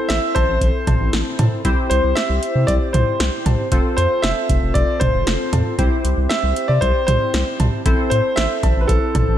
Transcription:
0.00 1.61 C4 medium
0.00 1.61 E4 medium
0.00 1.61 A4 medium
0.00 1.61 C5 medium
0.09 0.20 A1 loud
0.09 0.36 E5 loud
0.09 snare loud
0.09 closed hi-hat medium
0.35 0.45 A1 loud
0.35 1.09 C5 loud
0.35 kick loud
0.35 closed hi-hat medium
0.35 cowbell medium
0.48 0.58 A1 loud
0.61 0.71 A1 loud
0.61 kick medium
0.61 closed hi-hat medium
0.87 0.97 A1 loud
0.87 kick medium
0.87 closed hi-hat medium
0.87 mid tom medium
0.87 cowbell medium
1.00 1.10 A1 loud
1.13 1.23 A1 loud
1.13 snare loud
1.13 closed hi-hat medium
1.39 1.49 A2 loud
1.39 closed hi-hat medium
1.39 mid tom medium
1.39 cowbell medium
1.65 1.75 C2 loud
1.65 3.68 C4 medium
1.65 3.68 E4 medium
1.65 3.68 G4 medium
1.65 3.68 C5 medium
1.65 kick loud
1.65 closed hi-hat medium
1.90 2.01 C2 loud
1.90 2.17 C5 medium
1.90 closed hi-hat medium
2.04 2.14 C2 loud
2.15 2.69 E5 loud
2.15 snare loud
2.15 closed hi-hat medium
2.30 2.39 C2 medium
2.43 closed hi-hat medium
2.55 2.65 C3 loud
2.67 2.78 C2 loud
2.67 2.73 D5 loud
2.67 kick loud
2.67 closed hi-hat medium
2.93 3.04 C2 loud
2.93 3.42 C5 medium
2.93 closed hi-hat medium
2.93 mid tom loud
3.20 3.30 C2 loud
3.20 snare loud
3.20 closed hi-hat medium
3.46 3.56 C2 loud
3.46 closed hi-hat medium
3.46 mid tom medium
3.46 cowbell medium
3.72 3.82 F1 loud
3.72 5.75 C4 medium
3.72 5.75 F4 medium
3.72 5.75 A4 medium
3.72 5.75 C5 medium
3.72 kick loud
3.72 closed hi-hat medium
3.97 4.07 F2 loud
3.97 4.24 C5 medium
3.97 closed hi-hat medium
4.22 4.33 F1 loud
4.22 4.76 E5 loud
4.22 snare loud
4.22 closed hi-hat medium
4.49 4.59 F1 loud
4.49 kick loud
4.49 closed hi-hat medium
4.62 4.72 F1 loud
4.74 4.85 F1 loud
4.74 5.01 D5 loud
4.74 kick medium
4.74 closed hi-hat medium
5.00 5.11 F1 loud
5.00 5.49 C5 loud
5.00 kick medium
5.00 closed hi-hat medium
5.00 mid tom loud
5.14 5.24 F1 loud
5.27 5.37 F1 loud
5.27 snare loud
5.27 closed hi-hat medium
5.53 5.63 F2 loud
5.53 closed hi-hat medium
5.53 mid tom medium
5.53 cowbell medium
5.79 5.89 C2 loud
5.79 7.82 C4 medium
5.79 7.82 E4 medium
5.79 7.82 G4 medium
5.79 7.82 C5 medium
5.79 kick loud
5.79 closed hi-hat medium
6.05 6.14 C2 medium
6.05 closed hi-hat medium
6.17 6.27 C2 loud
6.29 6.70 E5 loud
6.29 snare loud
6.29 closed hi-hat medium
6.43 6.53 C2 loud
6.56 closed hi-hat medium
6.68 6.79 C3 loud
6.68 6.82 D5 medium
6.81 6.92 C2 loud
6.81 7.05 C5 loud
6.81 kick medium
6.81 closed hi-hat medium
7.07 7.18 C2 loud
7.07 7.55 C5 loud
7.07 closed hi-hat medium
7.07 mid tom medium
7.34 7.44 C2 loud
7.34 snare loud
7.34 closed hi-hat medium
7.60 7.70 C2 loud
7.60 closed hi-hat medium
7.60 mid tom medium
7.60 cowbell medium
7.86 7.95 A1 loud
7.86 9.37 C4 medium
7.86 9.37 E4 medium
7.86 9.37 A4 medium
7.86 9.37 C5 medium
7.86 kick loud
7.86 closed hi-hat medium
8.10 8.21 A2 loud
8.10 8.37 C5 medium
8.10 closed hi-hat medium
8.36 8.47 A1 loud
8.36 8.83 E5 loud
8.36 snare loud
8.36 closed hi-hat medium
8.63 8.73 A1 loud
8.63 kick loud
8.63 closed hi-hat medium
8.63 cowbell medium
8.77 8.86 A1 loud
8.81 8.88 B4 medium
8.88 8.99 A1 loud
8.88 9.37 A4 medium
8.88 kick medium
8.88 closed hi-hat medium
9.15 9.25 A1 loud
9.15 kick medium
9.15 closed hi-hat medium
9.15 mid tom loud
9.15 cowbell medium
9.28 9.37 A1 loud

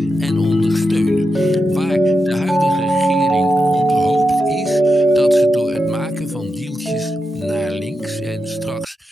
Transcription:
0.00 0.26 A2 medium
0.00 0.26 G#3 medium
0.00 0.21 C#4 medium
0.00 0.27 E4 loud
0.11 0.40 E3 medium
0.28 1.33 A2 medium
0.28 0.36 G#3 medium
0.28 0.36 E4 loud
0.36 0.45 G#3 medium
0.36 0.44 E4 loud
0.44 0.53 G#3 medium
0.44 0.75 B3 medium
0.44 0.52 E4 loud
0.52 0.62 G#3 medium
0.52 0.60 E4 loud
0.60 0.93 E3 medium
0.60 0.70 G#3 medium
0.60 0.68 E4 loud
0.68 0.79 G#3 medium
0.68 0.75 E4 loud
0.75 0.82 E4 loud
0.79 0.87 G#3 medium
0.79 1.07 B3 medium
0.79 0.90 E4 loud
0.87 0.96 G#3 medium
0.87 0.98 E4 loud
0.96 1.05 G#3 medium
0.96 1.29 C#4 medium
0.96 1.06 E4 medium
1.07 1.34 B3 medium
1.07 1.34 G#4 loud
1.17 1.36 E3 medium
1.35 2.43 D3 medium
1.35 1.87 F#4 loud
1.35 1.88 C#5 loud
1.55 1.83 F#3 medium
1.72 2.01 C#4 medium
1.89 2.20 F#3 medium
1.89 2.43 F#4 medium
1.89 2.44 D5 loud
2.09 2.39 C#4 medium
2.28 2.58 F#3 medium
2.48 3.53 D3 medium
2.48 2.55 C#5 loud
2.48 2.56 A5 loud
2.55 2.61 C#5 medium
2.55 2.61 A5 loud
2.61 2.68 C#5 medium
2.61 2.68 A5 loud
2.65 2.94 C#4 medium
2.65 2.75 C#5 medium
2.65 2.75 A5 loud
2.75 2.82 C#5 medium
2.75 2.82 A5 loud
2.82 3.13 F#3 medium
2.82 2.88 C#5 medium
2.82 2.88 A5 loud
2.88 2.94 C#5 medium
2.88 2.95 A5 loud
2.94 3.01 C#5 medium
2.94 3.01 A5 loud
3.01 3.31 C#4 medium
3.01 3.08 C#5 medium
3.01 3.07 A5 loud
3.07 3.14 C#5 medium
3.07 3.14 A5 loud
3.14 3.22 C#5 medium
3.14 3.20 A5 loud
3.20 3.50 F#3 medium
3.20 3.25 C#5 medium
3.20 3.26 A5 loud
3.30 3.36 A4 medium
3.30 3.38 F#5 loud
3.36 3.57 C#4 medium
3.36 3.43 A4 medium
3.36 3.44 F#5 medium
3.43 3.51 A4 medium
3.43 3.51 F#5 loud
3.51 3.58 A4 medium
3.51 3.59 F#5 loud
3.57 4.62 D3 medium
3.57 3.65 A4 medium
3.57 3.67 F#5 loud
3.65 3.72 A4 medium
3.65 3.74 F#5 loud
3.72 4.03 A3 medium
3.72 3.79 A4 medium
3.72 3.81 F#5 loud
3.79 3.86 A4 medium
3.79 3.89 F#5 medium
3.86 3.93 A4 medium
3.86 3.96 F#5 loud
3.93 4.21 C#4 medium
3.93 4.01 A4 medium
3.93 4.02 F#5 medium
4.01 4.08 A4 medium
4.01 4.09 F#5 loud
4.08 4.40 A3 medium
4.08 4.15 A4 medium
4.08 4.15 F#5 medium
4.15 4.23 A4 medium
4.15 4.22 F#5 loud
4.22 4.30 A4 medium
4.22 4.29 F#5 loud
4.29 4.58 C#4 medium
4.29 4.34 A4 medium
4.29 4.34 F#5 loud
4.40 4.64 G#4 medium
4.40 4.65 E5 loud
4.47 4.76 A3 medium
4.65 5.72 D3 medium
4.65 4.73 F#4 medium
4.65 4.73 D5 loud
4.73 4.81 F#4 medium
4.73 4.80 D5 medium
4.80 5.12 C#4 medium
4.80 4.88 F#4 medium
4.80 4.87 D5 medium
4.87 4.95 F#4 medium
4.87 4.94 D5 medium
4.94 5.03 F#4 medium
4.94 5.01 D5 medium
5.01 5.30 A3 medium
5.01 5.11 F#4 medium
5.01 5.08 D5 medium
5.08 5.19 F#4 medium
5.08 5.16 D5 medium
5.16 5.48 C#4 medium
5.16 5.26 F#4 medium
5.16 5.24 D5 medium
5.24 5.35 F#4 medium
5.24 5.31 D5 medium
5.31 5.43 F#4 medium
5.31 5.39 D5 medium
5.38 5.67 A3 medium
5.38 5.44 D5 medium
5.58 5.75 C#4 medium
5.75 6.83 E3 medium
5.75 6.27 E4 medium
5.75 6.28 C#5 loud
5.94 6.23 A3 medium
6.13 6.32 D4 medium
6.31 6.60 A3 soft
6.31 6.48 D4 soft
6.31 6.84 B4 medium
6.49 6.78 D4 medium
6.67 6.97 A3 medium
6.86 7.97 E3 medium
6.86 7.39 A4 medium
6.86 7.40 E5 medium
7.04 7.34 D4 medium
7.22 7.53 A3 soft
7.41 7.72 D4 medium
7.41 7.96 F#4 medium
7.41 7.97 D5 medium
7.61 7.92 A3 soft
7.80 7.99 D4 soft
8.00 8.85 A2 medium
8.00 8.08 E4 medium
8.00 8.07 C#5 medium
8.07 8.16 E4 medium
8.07 8.14 C#5 medium
8.14 8.24 E4 medium
8.14 8.20 C#5 medium
8.19 8.50 E3 soft
8.19 8.27 C#5 medium
8.24 8.31 E4 medium
8.24 8.35 C#5 medium
8.31 8.40 E4 medium
8.31 8.43 C#5 medium
8.38 8.69 G#3 soft
8.38 8.48 E4 soft
8.43 8.50 C#5 medium
8.48 8.56 E4 soft
8.48 8.57 C#5 medium
8.56 8.85 E3 soft
8.56 8.64 E4 soft
8.56 8.64 C#5 medium
8.64 8.73 E4 medium
8.64 8.71 C#5 medium
8.71 8.81 E4 soft
8.71 8.78 C#5 medium
8.76 8.85 C#4 soft
8.76 8.85 C#5 medium
8.81 8.85 E4 medium

